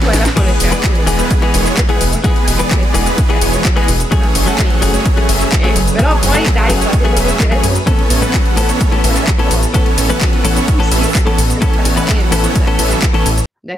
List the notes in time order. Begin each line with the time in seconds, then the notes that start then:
Already playing: E3 B3 C#4 A4 B4
0.02 E3 B3 C#4 A4 F#5, snare, closed hi-hat
0.13 A1, snare, open hi-hat, ride, cabasa
0.25 snare, closed hi-hat, cabasa
0.36 E3 G#3 B3 G#4 B4, kick, closed hi-hat, crash, ride, cabasa
0.48 closed hi-hat
0.60 E1, open hi-hat, ride, cabasa
0.71 E3 G#3 B3 G#4 B4 D5, closed hi-hat, cabasa
0.84 kick, clap, closed hi-hat, ride, cabasa
0.95 closed hi-hat
1.06 E1 E3 G#3 B3 G#4, open hi-hat, ride, cabasa
1.19 E3 G#3 B3 G#4 B4, closed hi-hat, cabasa
1.31 kick, closed hi-hat, ride, cabasa
1.42 E3 G#3 B3 G#4, closed hi-hat
1.54 E1 E3 G#3 B3 G#4 C#5, open hi-hat, ride, cabasa
1.66 clap, closed hi-hat, cabasa
1.77 kick, clap, closed hi-hat, ride, cabasa
1.89 E3 G#3 B3 G#4 B4, closed hi-hat
2.01 E1, open hi-hat, ride, cabasa
2.13 closed hi-hat, cabasa
2.24 E3 G#3 B3 G#4 B4, kick, closed hi-hat, ride, cabasa
2.36 closed hi-hat
2.48 E1, open hi-hat, ride, cabasa
2.59 E3 G#3 B3 G#4 B4 D5, closed hi-hat, cabasa
2.71 kick, clap, closed hi-hat, ride, cabasa
2.83 closed hi-hat
2.94 E1 E3 G#3 B3 G#4, open hi-hat, ride, cabasa
3.06 E3 G#3 B3 G#4 B4, closed hi-hat, cabasa
3.18 kick, closed hi-hat, ride, cabasa
3.29 E3 G#3 B3 G#4, closed hi-hat
3.41 E1 E3 G#3 B3 G#4 C#5, open hi-hat, ride, cabasa
3.53 closed hi-hat, cabasa
3.65 kick, clap, closed hi-hat, ride, cabasa
3.76 E3 G#3 B3 G#4 B4, closed hi-hat
3.88 E1, open hi-hat, ride, cabasa
4.00 closed hi-hat, cabasa
4.11 F#3 A3 C#4 G#4 C#5, kick, closed hi-hat, ride, cabasa
4.23 closed hi-hat
4.35 F#1, open hi-hat, ride, cabasa
4.46 F#3 A3 C#4 G#4 A4 F#5, closed hi-hat, cabasa
4.59 kick, clap, closed hi-hat, ride, cabasa
4.70 closed hi-hat
4.82 F#1 F#3 A3 C#4 G#4, open hi-hat, ride, cabasa
4.94 F#3 A3 C#4 G#4 C#5, closed hi-hat, cabasa
5.06 kick, closed hi-hat, ride, cabasa
5.16 F#3 A3 C#4 G#4, closed hi-hat
5.29 F#1 F#3 A3 C#4 G#4 E5, open hi-hat, ride, cabasa
5.41 clap, closed hi-hat, cabasa
5.52 kick, clap, closed hi-hat, ride, cabasa
5.63 F#3 A3 C#4 G#4 C#5, closed hi-hat
5.76 F#1, open hi-hat, ride, cabasa
5.88 closed hi-hat, cabasa
5.99 F#3 A3 C#4 G#4 C#5, kick, closed hi-hat, ride, cabasa
6.11 closed hi-hat
6.23 F#1, open hi-hat, ride, cabasa
6.34 F#3 A3 C#4 G#4 A4 F#5, closed hi-hat, cabasa
6.46 kick, clap, closed hi-hat, ride, cabasa
6.58 closed hi-hat
6.69 F#1 F#3 A3 C#4 G#4, open hi-hat, ride, cabasa
6.81 F#3 A3 C#4 G#4 C#5, closed hi-hat, cabasa
6.93 kick, closed hi-hat, ride, cabasa
7.04 F#3 A3 C#4 G#4, closed hi-hat
7.16 E1 F#3 A3 C#4 G#4 E5, open hi-hat, ride, cabasa
7.28 closed hi-hat, cabasa
7.40 kick, clap, closed hi-hat, ride, cabasa
7.51 F#3 A3 C#4 G#4 C#5, closed hi-hat
7.63 F#2, open hi-hat, ride, cabasa
7.75 closed hi-hat, cabasa
7.86 A2 E3 B3 C#4 A4 C#5, kick, closed hi-hat, ride, cabasa
7.99 closed hi-hat
8.10 A1, open hi-hat, ride, cabasa
8.21 A2 E3 B3 C#4 A4 B4 F#5, closed hi-hat, cabasa
8.34 kick, clap, closed hi-hat, ride, cabasa
8.46 closed hi-hat
8.56 A1 A2 E3 B3 C#4 A4, open hi-hat, ride, cabasa
8.69 E3 B3 C#4 A4 C#5, closed hi-hat, cabasa
8.81 kick, closed hi-hat, ride, cabasa
8.92 A2 E3 B3 C#4 A4, closed hi-hat
9.04 A1 E3 B3 C#4 A4 E5, open hi-hat, ride, cabasa
9.16 clap, closed hi-hat, cabasa
9.27 kick, clap, closed hi-hat, ride, cabasa
9.38 A2 E3 B3 C#4 A4 C#5, closed hi-hat
9.51 A1, open hi-hat, ride, cabasa
9.63 closed hi-hat, cabasa
9.74 A2 E3 B3 C#4 A4 C#5, kick, closed hi-hat, ride, cabasa
9.86 closed hi-hat
9.98 A1, open hi-hat, ride, cabasa
10.09 A2 E3 B3 C#4 A4 B4 F#5, closed hi-hat, cabasa
10.21 kick, clap, closed hi-hat, ride, cabasa
10.33 closed hi-hat
10.44 A1 A2 E3 B3 C#4 A4, open hi-hat, ride, cabasa
10.56 E3 B3 C#4 A4 C#5, closed hi-hat, cabasa
10.68 kick, closed hi-hat, ride, cabasa
10.79 A2 E3 B3 C#4 A4, closed hi-hat
10.91 A1 E3 B3 C#4 A4 E5, open hi-hat, ride, cabasa
11.03 closed hi-hat, cabasa
11.15 kick, clap, closed hi-hat, ride, cabasa
11.26 A2 E3 B3 C#4 A4 C#5, closed hi-hat
11.38 A1, open hi-hat, ride, cabasa
11.50 closed hi-hat, cabasa
11.61 A2 E3 B3 C#4 A4 C#5, kick, closed hi-hat, ride, cabasa
11.74 closed hi-hat
11.85 A1, open hi-hat, ride, cabasa
11.96 A2 E3 B3 C#4 A4 B4 F#5, closed hi-hat, cabasa
12.09 kick, clap, closed hi-hat, ride, cabasa
12.20 closed hi-hat
12.31 A1 A2 E3 B3 C#4 A4, open hi-hat, ride, cabasa
12.44 E3 B3 C#4 A4 C#5, closed hi-hat, cabasa
12.56 kick, closed hi-hat, ride, cabasa
12.67 A2 E3 B3 C#4 A4, closed hi-hat
12.79 A1 E3 B3 C#4 A4 E5, open hi-hat, ride, cabasa
12.91 clap, closed hi-hat, cabasa
13.02 kick, clap, closed hi-hat, ride, cabasa
13.13 A2 E3 B3 C#4 A4 C#5, closed hi-hat
13.26 A1, open hi-hat, ride, cabasa
13.38 closed hi-hat, cabasa